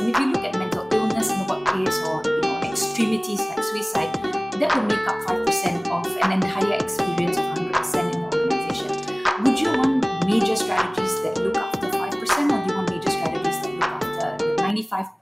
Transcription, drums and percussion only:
0.15 clap loud
0.15 closed hi-hat medium
0.34 kick loud
0.34 closed hi-hat medium
0.53 closed hi-hat medium
0.72 kick loud
0.72 closed hi-hat medium
0.91 kick loud
0.91 closed hi-hat medium
1.10 kick medium
1.10 closed hi-hat medium
1.29 closed hi-hat medium
1.48 closed hi-hat medium
1.67 clap loud
1.67 closed hi-hat medium
1.86 kick loud
1.86 closed hi-hat medium
2.05 closed hi-hat medium
2.24 closed hi-hat medium
2.43 closed hi-hat medium
2.62 kick medium
2.62 open hi-hat medium
2.81 closed hi-hat soft
2.86 closed hi-hat medium
2.91 closed hi-hat medium
2.95 closed hi-hat medium
3.00 closed hi-hat medium
3.95 kick loud
3.95 closed hi-hat medium
4.14 kick loud
4.14 closed hi-hat medium
4.33 closed hi-hat medium
4.52 closed hi-hat medium
4.71 clap loud
4.71 closed hi-hat medium
4.90 kick loud
4.90 closed hi-hat medium
5.09 closed hi-hat medium
5.28 closed hi-hat medium
5.47 closed hi-hat medium
5.66 kick medium
5.66 closed hi-hat medium
5.85 closed hi-hat medium
6.04 closed hi-hat medium
6.23 clap loud
6.23 closed hi-hat medium
6.42 kick loud
6.42 closed hi-hat medium
6.61 closed hi-hat medium
6.80 kick loud
6.80 closed hi-hat loud
6.99 kick loud
6.99 closed hi-hat medium
7.18 kick medium
7.18 closed hi-hat medium
7.37 closed hi-hat medium
7.56 closed hi-hat medium
7.75 clap loud
7.75 closed hi-hat medium
7.94 kick loud
7.94 closed hi-hat medium
8.13 closed hi-hat medium
8.32 closed hi-hat loud
8.51 closed hi-hat medium
8.70 kick loud
8.70 open hi-hat medium
8.89 closed hi-hat soft
8.93 closed hi-hat medium
8.98 closed hi-hat medium
9.03 closed hi-hat medium
9.08 closed hi-hat medium
9.27 clap loud
9.27 closed hi-hat medium
9.46 kick loud
9.46 closed hi-hat medium
9.65 closed hi-hat medium
9.74 cross-stick medium
9.84 kick medium
9.84 closed hi-hat loud
10.03 kick loud
10.03 closed hi-hat medium
10.22 kick medium
10.22 closed hi-hat medium
10.41 closed hi-hat medium
10.60 closed hi-hat medium
10.79 clap loud
10.79 closed hi-hat medium
10.98 kick loud
10.98 closed hi-hat medium
11.17 closed hi-hat medium
11.36 closed hi-hat loud
11.55 closed hi-hat medium
11.74 kick medium
11.74 closed hi-hat medium
11.93 closed hi-hat medium
12.12 closed hi-hat medium
12.31 clap loud
12.31 closed hi-hat medium
12.49 kick loud
12.49 closed hi-hat medium
12.69 closed hi-hat medium
12.88 kick loud
12.88 closed hi-hat medium
13.06 kick loud
13.06 closed hi-hat medium
13.25 kick loud
13.25 closed hi-hat medium
13.45 closed hi-hat medium
13.63 closed hi-hat medium
13.83 clap loud
13.83 closed hi-hat medium
14.01 kick loud
14.01 closed hi-hat medium
14.20 closed hi-hat medium
14.39 closed hi-hat loud
14.58 closed hi-hat medium

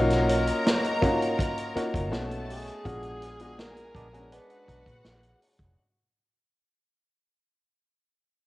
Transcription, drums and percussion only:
0.10 snare soft
0.10 closed hi-hat soft
0.29 closed hi-hat medium
0.47 closed hi-hat medium
0.66 snare loud
0.66 closed hi-hat medium
0.84 closed hi-hat soft
1.02 kick loud
1.02 closed hi-hat medium
1.22 closed hi-hat soft
1.39 kick medium
1.39 closed hi-hat medium
1.58 closed hi-hat soft
1.76 closed hi-hat medium
1.94 kick medium
1.94 closed hi-hat medium
2.13 snare loud
2.13 closed hi-hat medium
2.31 closed hi-hat soft
2.50 open hi-hat medium
2.67 closed hi-hat soft
2.85 kick loud
2.85 closed hi-hat medium
3.03 closed hi-hat soft
3.22 closed hi-hat medium
3.39 closed hi-hat medium
3.59 snare loud
3.59 closed hi-hat medium
3.77 closed hi-hat soft
3.95 kick loud
3.95 closed hi-hat medium
4.14 closed hi-hat soft
4.32 closed hi-hat medium
4.50 closed hi-hat soft
4.68 kick medium
4.68 closed hi-hat medium
4.86 kick medium
4.86 closed hi-hat soft
5.05 snare loud
5.05 closed hi-hat medium
5.23 closed hi-hat soft
5.42 open hi-hat medium
5.59 kick medium
5.59 closed hi-hat soft

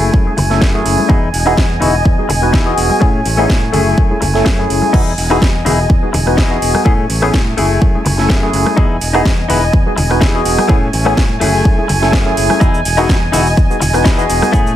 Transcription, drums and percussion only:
0.02 tambourine medium
0.14 kick loud
0.26 tambourine soft
0.26 high conga medium
0.37 open hi-hat medium
0.37 low conga medium
0.50 snare soft
0.50 tambourine medium
0.62 kick loud
0.62 snare loud
0.86 open hi-hat loud
0.98 tambourine medium
0.98 high conga medium
1.09 kick loud
1.22 tambourine soft
1.34 open hi-hat medium
1.47 tambourine medium
1.57 kick loud
1.57 snare loud
1.57 tambourine medium
1.57 high conga medium
1.71 tambourine soft
1.82 open hi-hat loud
1.82 low conga medium
1.94 tambourine medium
2.05 kick loud
2.19 tambourine soft
2.19 high conga medium
2.29 open hi-hat medium
2.29 low conga medium
2.42 tambourine medium
2.54 kick loud
2.54 snare loud
2.78 open hi-hat loud
2.90 tambourine medium
2.90 high conga medium
3.01 kick loud
3.01 tambourine medium
3.15 tambourine soft
3.25 open hi-hat loud
3.38 tambourine medium
3.49 kick loud
3.49 snare loud
3.49 tambourine medium
3.49 high conga medium
3.63 tambourine soft
3.74 open hi-hat loud
3.74 low conga medium
3.87 tambourine medium
3.98 kick loud
4.11 tambourine soft
4.11 high conga medium
4.22 open hi-hat medium
4.22 low conga medium
4.35 snare soft
4.35 tambourine medium
4.46 kick loud
4.46 snare loud
4.70 open hi-hat loud
4.82 tambourine medium
4.82 high conga medium
4.94 kick loud
4.94 crash medium
4.94 tambourine medium
5.07 tambourine soft
5.18 open hi-hat loud
5.31 cross-stick medium
5.31 tambourine medium
5.41 kick loud
5.41 snare loud
5.41 tambourine medium
5.41 high conga medium
5.55 tambourine soft
5.66 open hi-hat loud
5.66 low conga medium
5.79 tambourine medium
5.90 kick loud
5.90 tambourine medium
6.03 tambourine soft
6.03 high conga medium
6.14 open hi-hat loud
6.14 low conga medium
6.27 cross-stick medium
6.27 tambourine medium
6.38 kick loud
6.38 snare loud
6.51 tambourine soft
6.62 open hi-hat loud
6.75 cross-stick medium
6.75 tambourine medium
6.75 high conga loud
6.86 kick loud
6.99 tambourine soft
7.10 open hi-hat loud
7.22 cross-stick medium
7.22 tambourine medium
7.33 kick loud
7.33 snare loud
7.33 tambourine medium
7.33 high conga medium
7.47 tambourine soft
7.58 open hi-hat loud
7.58 low conga medium
7.70 tambourine medium
7.82 kick loud
7.95 tambourine soft
7.95 high conga medium
8.06 open hi-hat loud
8.06 low conga medium
8.18 snare soft
8.18 tambourine medium
8.30 kick loud
8.30 snare loud
8.53 open hi-hat loud
8.66 cross-stick medium
8.66 tambourine medium
8.66 high conga medium
8.77 kick loud
8.90 tambourine soft
9.01 open hi-hat loud
9.14 cross-stick medium
9.14 tambourine medium
9.25 kick loud
9.25 snare loud
9.25 tambourine medium
9.25 high conga medium
9.38 tambourine soft
9.50 open hi-hat loud
9.50 low conga medium
9.63 tambourine medium
9.73 kick loud
9.86 tambourine soft
9.86 high conga medium
9.98 open hi-hat loud
9.98 low conga loud
10.10 cross-stick medium
10.10 tambourine medium
10.21 kick loud
10.21 snare loud
10.34 tambourine soft
10.45 open hi-hat loud
10.58 cross-stick medium
10.58 tambourine medium
10.58 high conga medium
10.69 kick loud
10.83 tambourine soft
10.93 open hi-hat loud
11.06 cross-stick medium
11.06 tambourine medium
11.17 kick loud
11.17 snare loud
11.17 tambourine medium
11.17 high conga medium
11.31 tambourine soft
11.41 open hi-hat loud
11.41 low conga medium
11.54 tambourine medium
11.65 kick loud
11.78 tambourine soft
11.78 high conga medium
11.89 open hi-hat loud
11.89 low conga medium
12.01 snare soft
12.01 tambourine medium
12.13 kick loud
12.13 snare loud
12.27 tambourine soft
12.37 open hi-hat loud
12.50 cross-stick medium
12.50 tambourine medium
12.50 high conga medium
12.61 kick loud
12.61 cabasa soft
12.74 tambourine soft
12.74 cabasa soft
12.85 open hi-hat loud
12.85 cabasa medium
12.98 cross-stick medium
12.98 tambourine medium
12.98 cabasa soft
13.09 kick loud
13.09 snare loud
13.09 tambourine medium
13.09 high conga medium
13.09 cabasa soft
13.23 tambourine soft
13.33 open hi-hat loud
13.33 low conga medium
13.33 cabasa medium
13.46 tambourine medium
13.46 cabasa soft
13.57 kick loud
13.57 cabasa soft
13.70 tambourine soft
13.70 high conga medium
13.70 cabasa soft
13.81 open hi-hat loud
13.81 low conga medium
13.81 cabasa medium
13.94 cross-stick medium
13.94 tambourine medium
13.94 cabasa soft
14.05 kick loud
14.05 snare loud
14.05 cabasa soft
14.18 tambourine soft
14.18 cabasa soft
14.30 open hi-hat loud
14.30 cabasa medium
14.42 cross-stick medium
14.42 tambourine medium
14.42 high conga medium
14.42 cabasa soft
14.53 kick loud
14.53 cabasa soft
14.66 tambourine soft
14.66 cabasa soft

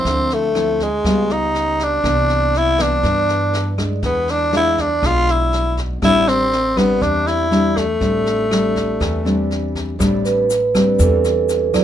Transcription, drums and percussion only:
0.05 kick medium
0.05 snare soft
0.30 snare soft
0.55 cross-stick soft
0.55 snare soft
0.80 kick soft
0.80 snare soft
1.05 kick medium
1.05 cross-stick medium
1.05 snare soft
1.30 snare soft
1.54 snare soft
1.79 kick soft
1.79 snare soft
2.04 kick medium
2.04 cross-stick medium
2.04 snare soft
2.29 snare soft
2.54 snare soft
2.78 kick soft
2.78 cross-stick medium
2.78 snare soft
3.03 kick medium
3.03 snare soft
3.28 snare soft
3.53 snare soft
3.78 kick soft
3.78 cross-stick medium
3.78 snare soft
4.03 kick medium
4.03 snare soft
4.28 snare soft
4.53 cross-stick medium
4.53 snare soft
4.78 kick soft
4.78 snare soft
5.03 kick medium
5.03 cross-stick medium
5.03 snare soft
5.28 snare soft
5.53 snare soft
5.77 kick soft
5.77 snare soft
6.02 kick medium
6.02 cross-stick medium
6.02 snare soft
6.27 snare soft
6.52 snare soft
6.77 kick soft
6.77 cross-stick medium
6.77 snare soft
7.02 kick medium
7.02 snare soft
7.27 snare soft
7.51 snare soft
7.76 kick soft
7.76 cross-stick medium
7.76 snare soft
8.01 kick medium
8.01 snare soft
8.26 snare soft
8.51 cross-stick medium
8.51 snare soft
8.76 kick soft
8.76 snare soft
9.01 kick medium
9.01 cross-stick medium
9.01 snare soft
9.26 snare soft
9.51 snare soft
9.75 kick soft
9.75 snare soft
10.00 kick medium
10.00 cross-stick medium
10.00 snare soft
10.00 shaker medium
10.25 snare soft
10.25 shaker soft
10.50 snare soft
10.50 shaker medium
10.75 kick soft
10.75 cross-stick medium
10.75 snare soft
10.75 shaker soft
10.99 kick medium
10.99 snare soft
10.99 shaker medium
11.24 snare soft
11.24 shaker soft
11.49 snare soft
11.49 shaker medium
11.74 kick soft
11.74 cross-stick medium
11.74 snare soft
11.74 shaker soft

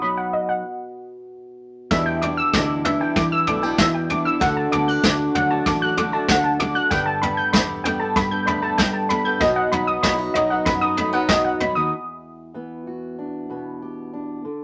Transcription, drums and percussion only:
1.91 kick loud
1.91 floor tom medium
2.22 floor tom medium
2.54 kick loud
2.54 snare loud
2.54 floor tom medium
2.85 floor tom medium
3.16 kick loud
3.16 floor tom medium
3.47 floor tom medium
3.78 kick loud
3.78 snare medium
3.78 floor tom medium
4.10 floor tom medium
4.41 kick loud
4.41 floor tom medium
4.72 floor tom medium
5.04 kick loud
5.04 snare loud
5.04 floor tom medium
5.35 floor tom medium
5.66 kick loud
5.66 floor tom medium
5.97 floor tom medium
6.29 kick loud
6.29 snare loud
6.29 floor tom medium
6.60 floor tom medium
6.91 kick loud
6.91 floor tom medium
7.23 floor tom medium
7.54 kick loud
7.54 snare loud
7.54 floor tom medium
7.85 floor tom medium
8.16 kick loud
8.16 floor tom medium
8.47 floor tom medium
8.78 kick medium
8.78 snare medium
8.78 floor tom medium
9.10 floor tom medium
9.41 kick loud
9.41 floor tom medium
9.72 floor tom medium
10.03 kick medium
10.03 snare medium
10.03 floor tom medium
10.35 floor tom medium
10.66 kick loud
10.66 floor tom medium
10.97 floor tom medium
11.29 kick loud
11.29 snare loud
11.29 floor tom medium
11.60 floor tom medium

